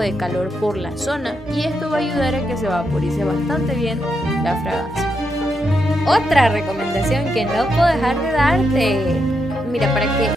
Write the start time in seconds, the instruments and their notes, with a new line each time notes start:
Already playing: harp D#4 D#5
0.05 double bass section G#1, cello section G#2, harp G#2, violin section C4, french horn section C4 D#4, clarinet G#4
0.28 harp D#3, viola section C4 G#4, violin section D#5
0.53 harp G#3, viola section C4 G#4, violin section D#5
0.76 double bass section D#2, cello section D#2, violin section C4, harp D#4
1.00 viola section C4 G#4, violin section C#4 D#5, harp C5
1.23 harp G#3, viola section C4 G#4, violin section D#4 D#5, cello section D#4, vibraphone D#5
1.46 double bass section A#1, harp A#2, cello section D4, vibraphone D5, violin section D5
1.60 harp A#3
1.71 harp F3, cello section D#4, vibraphone D#5, violin section D#5
1.83 harp D4
1.93 cello section F4, viola section A#4 D5, harp D5, violin section D5 F5, vibraphone F5
2.06 harp F4
2.17 double bass section F1, cello section D4, vibraphone D5, harp D5, violin section D5
2.30 harp D6
2.39 cello section A3, vibraphone A4, violin section A4, harp D5
2.53 harp F4
2.64 viola section A#4 D5, violin section D5, harp D5
2.76 harp D4
2.85 double bass section D2, harp D3, cello section A#3, vibraphone A#4, violin section A#4
2.99 harp F3
3.11 harp D4
3.22 harp D5
3.33 harp F4, viola section A#4 D5, violin section F5
3.46 harp D5
3.55 double bass section D2, harp D6
3.69 harp F5
3.81 harp D6
3.93 harp D5
4.01 harp F4, cello section A#4, viola section A#4 D5, violin section F5 A#5, vibraphone A#5
4.16 harp D5
4.25 double bass section D#2, harp D#3, cello section G4, violin section G5, vibraphone G5
4.39 harp D#4
4.48 harp G3, cello section A4, violin section A5, vibraphone A5
4.61 harp G4
4.71 cello section A#4, viola section A#4, harp A#4, violin section G5 A#5, vibraphone A#5
4.85 harp G4
4.94 double bass section A#1, cello section G4, violin section G5, vibraphone G5
5.08 harp A#5
5.17 cello section D4, vibraphone D5, violin section D5, harp G5
5.30 harp G4
5.41 viola section A#4, harp A#4, violin section G5
5.53 harp G4
5.64 double bass section G1, harp G2, cello section D#4, vibraphone D#5, violin section D#5
5.76 harp D#3
5.88 harp G3
5.99 harp G4
6.10 viola section A#4 D#5, harp A#4, violin section G5
6.23 harp G4
6.34 double bass section G1, harp G5
6.46 harp A#5
6.57 harp G5
6.68 harp G4
6.78 cello section F4, viola section A#4 D#5, harp A#4, vibraphone F5, violin section F5 G5
6.91 harp G4
7.01 double bass section A#1, harp A#2, cello section D#4, vibraphone D#5, violin section D#5
7.14 harp A#3
7.25 harp G3, cello section F4, vibraphone F5, violin section F5
7.37 harp D#4
7.48 cello section G4, viola section C#5 D#5, harp C#5, vibraphone G5, violin section G5
7.59 harp G4
7.70 double bass section A#1, cello section D#4, harp D#5, vibraphone D#5, violin section D#5
7.82 harp C#6
7.93 cello section A#3, vibraphone A#4, violin section A#4, harp D#5
8.05 harp G4
8.17 viola section C#5 D#5, harp C#5, violin section G5
8.28 harp D#4
8.38 double bass section G#1, harp G#2, cello section C4, vibraphone C5, violin section C5
8.51 harp D#3
8.62 harp G#3
8.74 harp D#4
8.85 viola section C5 D#5, harp C5, violin section G#5
8.97 harp G#4
9.08 double bass section D#2, harp D#5
9.21 harp C6
9.32 harp D#5
9.44 harp G#4
9.53 viola section C5 D#5, harp C5, violin section G#5
9.67 harp D#4
9.76 double bass section C#2, harp C#3, cello section C#4, viola section C5 F5, vibraphone C#5, violin section C#5 G#5
9.90 harp C#4
10.00 harp G#3, cello section C#4, vibraphone C#5, violin section C#5
10.13 harp F4
10.24 cello section D#4, harp C5, violin section D#5